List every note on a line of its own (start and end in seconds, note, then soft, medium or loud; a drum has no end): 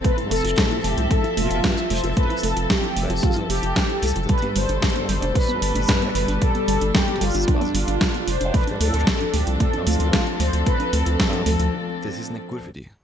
0.00 4.25 C4 medium
0.00 8.50 A4 medium
0.04 4.25 F3 medium
0.04 0.17 A3 medium
0.04 0.17 B4 loud
0.04 4.25 E5 medium
0.04 kick loud
0.04 closed hi-hat medium
0.18 0.23 E4 medium
0.18 closed hi-hat soft
0.31 0.41 F1 medium
0.31 0.40 A3 medium
0.31 0.86 A4 loud
0.31 open hi-hat loud
0.44 0.55 F1 medium
0.44 0.50 F4 medium
0.44 closed hi-hat medium
0.58 0.70 A3 medium
0.58 kick loud
0.58 snare loud
0.58 closed hi-hat soft
0.71 0.76 E4 medium
0.71 closed hi-hat soft
0.84 0.94 F1 medium
0.84 0.93 A3 medium
0.84 1.12 G4 loud
0.84 open hi-hat loud
0.97 1.08 C2 medium
0.97 1.03 F4 medium
0.97 closed hi-hat soft
1.10 1.23 A3 medium
1.10 1.35 A4 loud
1.10 kick loud
1.10 closed hi-hat soft
1.24 1.29 E4 medium
1.24 closed hi-hat soft
1.37 1.47 F1 medium
1.37 1.46 A3 medium
1.37 1.92 F4 loud
1.37 open hi-hat loud
1.50 1.61 F1 medium
1.50 1.56 F4 medium
1.50 closed hi-hat soft
1.64 1.76 A3 medium
1.64 kick loud
1.64 snare loud
1.64 closed hi-hat medium
1.77 1.82 E4 medium
1.77 closed hi-hat soft
1.90 2.01 F1 medium
1.90 1.99 A3 medium
1.90 2.02 C5 loud
1.90 open hi-hat loud
2.03 2.14 F1 medium
2.03 2.09 F4 medium
2.03 closed hi-hat medium
2.17 2.30 A3 medium
2.17 2.42 B4 loud
2.17 kick loud
2.17 closed hi-hat soft
2.30 2.35 E4 medium
2.30 closed hi-hat soft
2.43 2.54 F1 medium
2.43 2.52 A3 medium
2.43 2.71 A4 loud
2.43 open hi-hat loud
2.57 2.67 F1 medium
2.57 2.62 F4 medium
2.57 closed hi-hat soft
2.70 2.83 A3 medium
2.70 3.25 G4 loud
2.70 kick loud
2.70 snare loud
2.70 closed hi-hat soft
2.83 2.89 E4 medium
2.83 closed hi-hat soft
2.96 3.07 F1 loud
2.96 3.05 A3 medium
2.96 open hi-hat loud
3.09 3.20 F1 medium
3.09 3.15 F4 medium
3.09 closed hi-hat soft
3.23 3.36 A3 medium
3.23 3.35 F4 loud
3.23 kick loud
3.23 closed hi-hat soft
3.36 3.42 E4 medium
3.36 closed hi-hat soft
3.49 3.60 F1 medium
3.49 3.59 A3 medium
3.49 4.04 G4 loud
3.49 open hi-hat loud
3.63 3.73 F1 medium
3.63 3.68 F4 medium
3.63 closed hi-hat soft
3.76 3.89 A3 medium
3.76 kick loud
3.76 snare loud
3.76 closed hi-hat soft
3.89 3.95 E4 medium
3.89 closed hi-hat soft
4.03 4.13 C2 medium
4.03 4.12 A3 medium
4.03 4.15 A4 loud
4.03 open hi-hat loud
4.16 4.26 F1 medium
4.16 4.21 F4 medium
4.16 closed hi-hat soft
4.29 8.50 B2 medium
4.29 8.50 G3 medium
4.29 4.42 G3 medium
4.29 12.74 D4 medium
4.29 4.57 B4 loud
4.29 kick loud
4.29 closed hi-hat soft
4.42 4.48 B3 medium
4.42 closed hi-hat soft
4.56 4.66 G1 medium
4.56 4.65 G3 medium
4.56 5.38 C5 loud
4.56 open hi-hat loud
4.69 4.79 G1 medium
4.69 4.74 D4 medium
4.69 closed hi-hat soft
4.82 4.95 G3 medium
4.82 kick loud
4.82 snare loud
4.82 closed hi-hat soft
4.96 5.01 B3 medium
4.96 closed hi-hat soft
5.09 5.19 G1 medium
5.09 5.18 G3 medium
5.09 open hi-hat loud
5.22 5.32 F1 medium
5.22 5.28 D4 medium
5.22 closed hi-hat soft
5.35 5.48 G3 medium
5.35 5.61 B4 loud
5.35 kick loud
5.35 closed hi-hat soft
5.49 5.54 B3 medium
5.49 closed hi-hat soft
5.62 5.72 G1 medium
5.62 5.71 G3 medium
5.62 6.14 B4 loud
5.62 open hi-hat loud
5.75 5.85 G1 medium
5.75 5.81 D4 medium
5.75 closed hi-hat soft
5.88 6.01 G3 medium
5.88 kick loud
5.88 snare loud
5.88 closed hi-hat soft
6.02 6.07 B3 medium
6.02 closed hi-hat soft
6.15 6.25 G1 medium
6.15 6.24 G3 medium
6.15 6.40 B4 loud
6.15 open hi-hat loud
6.28 6.39 G1 medium
6.28 6.34 D4 medium
6.28 closed hi-hat soft
6.42 6.54 G3 medium
6.42 6.67 A4 loud
6.42 kick loud
6.42 closed hi-hat medium
6.55 6.60 B3 medium
6.55 closed hi-hat soft
6.68 6.78 G1 medium
6.68 6.77 G3 medium
6.68 6.96 A4 loud
6.68 open hi-hat loud
6.81 6.92 G1 medium
6.81 6.87 D4 medium
6.81 closed hi-hat medium
6.95 7.07 G3 medium
6.95 7.22 G4 loud
6.95 kick loud
6.95 snare loud
6.95 closed hi-hat medium
7.08 7.13 B3 medium
7.08 closed hi-hat soft
7.21 7.31 G1 medium
7.21 7.30 G3 medium
7.21 7.49 F4 medium
7.21 open hi-hat loud
7.34 7.45 G1 medium
7.34 7.40 D4 medium
7.34 closed hi-hat soft
7.48 7.61 G3 medium
7.48 7.75 D4 medium
7.48 kick loud
7.48 closed hi-hat soft
7.61 7.66 B3 medium
7.61 closed hi-hat soft
7.74 7.85 G1 medium
7.74 7.83 G3 medium
7.74 8.29 F4 loud
7.74 open hi-hat loud
7.88 7.98 G1 medium
7.88 7.93 D4 medium
7.88 closed hi-hat medium
8.01 8.14 G3 medium
8.01 kick loud
8.01 snare loud
8.01 closed hi-hat medium
8.14 8.20 B3 medium
8.14 closed hi-hat soft
8.27 8.38 F1 medium
8.27 8.36 G3 medium
8.27 8.55 C5 loud
8.27 open hi-hat loud
8.41 8.51 F1 medium
8.41 8.46 D4 medium
8.41 closed hi-hat medium
8.54 12.74 F3 medium
8.54 8.67 A3 medium
8.54 12.74 C4 medium
8.54 12.74 A4 medium
8.54 8.66 B4 loud
8.54 kick loud
8.54 closed hi-hat medium
8.67 8.73 D4 medium
8.67 closed hi-hat soft
8.80 8.91 D2 medium
8.80 8.89 A3 medium
8.80 9.35 A4 loud
8.80 open hi-hat loud
8.94 9.04 D2 medium
8.94 8.99 F4 medium
8.94 closed hi-hat medium
9.07 9.20 A3 medium
9.07 kick loud
9.07 snare loud
9.07 closed hi-hat medium
9.20 9.26 D4 medium
9.20 closed hi-hat soft
9.34 9.44 D2 loud
9.34 9.43 A3 medium
9.34 9.46 G4 medium
9.34 open hi-hat loud
9.47 9.57 C2 medium
9.47 9.52 F4 medium
9.47 closed hi-hat medium
9.60 9.73 A3 medium
9.60 9.87 A4 loud
9.60 kick loud
9.60 closed hi-hat soft
9.73 9.79 D4 medium
9.73 closed hi-hat soft
9.87 9.97 D2 medium
9.87 9.96 A3 medium
9.87 10.41 F4 medium
9.87 open hi-hat loud
10.00 10.10 D2 medium
10.00 10.06 F4 medium
10.00 closed hi-hat medium
10.13 10.26 A3 medium
10.13 kick loud
10.13 snare loud
10.13 closed hi-hat medium
10.27 10.32 D4 medium
10.27 closed hi-hat soft
10.40 10.50 D2 medium
10.40 10.49 A3 medium
10.40 10.67 C5 medium
10.40 open hi-hat loud
10.53 10.63 D2 medium
10.53 10.59 F4 medium
10.53 closed hi-hat medium
10.66 10.79 A3 medium
10.66 10.94 B4 loud
10.66 kick loud
10.66 closed hi-hat medium
10.80 10.85 D4 medium
10.80 closed hi-hat soft
10.93 11.03 D2 medium
10.93 11.02 A3 medium
10.93 11.42 A4 loud
10.93 open hi-hat loud
11.06 11.17 D2 medium
11.06 11.12 F4 medium
11.06 closed hi-hat medium
11.19 11.32 A3 medium
11.19 kick loud
11.19 snare loud
11.19 closed hi-hat medium
11.33 11.38 D4 medium
11.33 closed hi-hat soft
11.46 11.56 D2 medium
11.46 11.55 A3 medium
11.46 11.71 A4 medium
11.46 open hi-hat loud
11.59 11.70 D2 medium
11.59 11.65 F4 medium
11.59 closed hi-hat medium